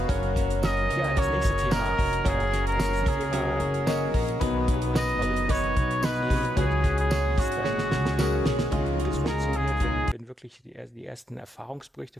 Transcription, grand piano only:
0.00 0.11 B3 medium
0.00 0.11 D#4 medium
0.00 0.09 F#4 medium
0.00 0.11 B4 medium
0.00 0.11 D#5 medium
0.00 0.11 F5 loud
0.08 0.57 A#3 medium
0.08 0.57 C#4 medium
0.08 0.57 F#4 medium
0.08 0.57 A#4 medium
0.08 0.58 C#5 loud
0.62 1.11 A#3 medium
0.62 1.11 C#4 medium
0.62 1.11 F#4 medium
0.62 1.11 A#4 medium
0.62 1.12 C#5 medium
1.16 1.65 A#3 medium
1.16 1.65 C#4 medium
1.16 1.65 F#4 medium
1.16 1.65 A#4 medium
1.16 1.66 C#5 medium
1.70 2.18 A#3 medium
1.70 2.19 C#4 medium
1.70 2.19 F#4 medium
1.70 2.19 A#4 medium
1.70 2.19 D#5 medium
2.24 2.73 A#3 medium
2.24 2.73 C#4 medium
2.24 2.73 F#4 medium
2.24 2.73 A#4 medium
2.24 2.73 C#5 medium
2.78 3.27 A#3 medium
2.78 3.27 C#4 medium
2.78 3.27 F#4 medium
2.78 3.27 A#4 medium
2.78 3.27 C#5 medium
3.32 3.81 A#3 medium
3.32 3.81 C#4 medium
3.32 3.81 F#4 medium
3.32 3.81 A#4 medium
3.32 3.81 C#5 medium
3.86 4.35 A#3 medium
3.86 4.35 C#4 medium
3.86 4.35 F#4 medium
3.86 4.35 A#4 medium
3.86 4.35 D#5 loud
4.40 5.18 B2 medium
4.40 4.88 B3 medium
4.40 4.89 D#4 medium
4.40 4.89 F#4 medium
4.40 4.89 B4 medium
4.40 4.89 D#5 loud
4.94 5.43 B3 medium
4.94 5.42 D#4 medium
4.94 5.43 F#4 medium
4.94 5.43 B4 medium
4.94 5.43 D#5 medium
5.48 5.97 B3 medium
5.48 5.97 D#4 medium
5.48 5.97 F#4 medium
5.48 5.97 B4 medium
5.48 5.97 D#5 medium
6.01 6.50 B3 medium
6.01 6.50 D#4 medium
6.01 6.51 F#4 medium
6.01 6.51 B4 medium
6.01 6.51 D#5 medium
6.55 7.33 C#3 medium
6.55 7.04 G#3 medium
6.55 7.04 C#4 medium
6.55 7.04 F#4 medium
6.55 7.05 G#4 medium
6.55 7.05 C#5 medium
7.10 7.58 G#3 medium
7.10 7.58 C#4 medium
7.10 7.59 F#4 medium
7.10 7.59 G#4 medium
7.10 7.59 C#5 medium
7.64 8.13 G#3 medium
7.64 8.13 C#4 medium
7.64 8.13 F#4 medium
7.64 8.13 G#4 medium
7.64 8.13 C#5 medium
8.18 8.67 G#3 medium
8.18 8.67 C#4 medium
8.18 8.67 F#4 medium
8.18 8.67 G#4 medium
8.18 8.67 A#4 loud
8.71 9.49 C#3 medium
8.71 9.20 G#3 loud
8.71 9.20 C#4 loud
8.71 9.21 D#4 medium
8.71 9.21 F4 loud
9.25 9.74 G#3 medium
9.25 9.74 C#4 medium
9.25 9.75 D#4 medium
9.25 9.75 G#4 medium
9.81 10.12 G#3 medium
9.81 10.12 C#4 medium
9.81 10.12 D#4 medium
9.81 10.12 F4 medium

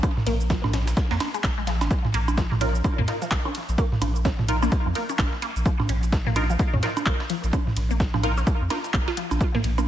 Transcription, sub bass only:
0.27 0.60 A#1 loud
0.64 0.94 A#1 medium
1.11 1.19 F2 loud
1.44 1.83 A#1 medium
1.81 1.89 G#1 loud
2.14 2.47 A#1 loud
2.52 2.82 A#1 medium
2.98 3.06 F2 medium
3.31 3.43 A#1 medium
3.69 3.76 A#1 medium
4.02 4.35 A#1 loud
4.39 4.69 A#1 medium
4.86 4.94 F2 medium
5.19 5.30 A#1 loud
5.56 5.64 A#1 medium
5.89 6.22 A#1 loud
6.26 6.57 A#1 medium
6.73 6.81 F2 medium
7.06 7.18 A#1 loud
7.44 7.51 A#1 medium
7.76 8.10 A#1 loud
8.14 8.44 A#1 medium
8.61 8.69 F2 medium
8.94 9.05 A#1 medium
9.31 9.39 A#1 medium
9.64 9.88 A#1 loud

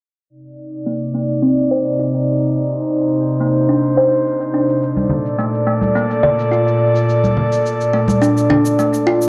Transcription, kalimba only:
0.86 1.13 A#3 medium
1.14 1.40 A#3 medium
1.42 1.68 C4 medium
1.71 1.97 C5 medium
1.99 2.26 D#4 medium
3.41 3.66 A#3 medium
3.69 3.95 D4 medium
3.97 4.23 C5 medium
4.54 4.70 D4 medium
5.39 5.66 A3 medium
5.67 5.93 A3 medium
5.95 6.21 A#3 medium
6.23 6.49 D5 medium
6.51 6.79 F4 medium
7.93 8.19 A3 medium
8.22 8.47 D4 medium
8.50 8.76 D4 medium
8.79 8.94 A3 medium
9.07 9.28 F4 loud

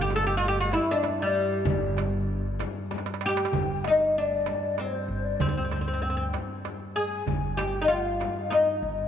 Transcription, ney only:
3.22 3.86 G5 medium
3.84 4.08 D#5 medium
4.08 4.16 D#5 medium
4.15 4.80 D5 medium
4.78 5.26 C5 medium
5.24 5.41 D5 medium
5.39 5.50 C5 medium
5.48 5.57 D5 medium
5.55 6.04 C5 medium
6.02 6.34 G5 medium
6.95 7.59 G#5 medium
7.58 7.91 G5 medium
7.90 8.54 F5 medium
8.53 9.07 D#5 medium

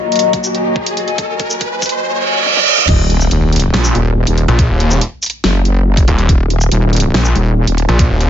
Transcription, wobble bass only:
2.89 3.29 D#1 loud
3.31 3.72 D#1 medium
3.95 4.25 D#1 loud
4.27 4.47 D#1 medium
5.44 6.06 F#1 loud
6.29 6.70 D#1 loud
6.71 7.12 D#1 loud
7.35 7.66 D#1 loud
7.67 7.87 D#1 loud

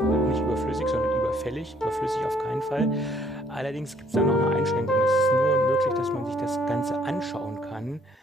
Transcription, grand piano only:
0.00 4.11 D2 soft
0.00 2.76 D3 soft
0.06 4.14 C4 soft
0.06 4.15 D#4 soft
0.12 4.17 F#4 soft
2.77 4.13 D3 soft
2.77 4.14 A3 soft
2.77 4.14 D4 soft
4.14 8.15 G2 soft
4.14 8.15 D3 soft
4.14 8.15 A#3 soft
4.14 8.15 F4 soft
4.14 8.15 G4 soft

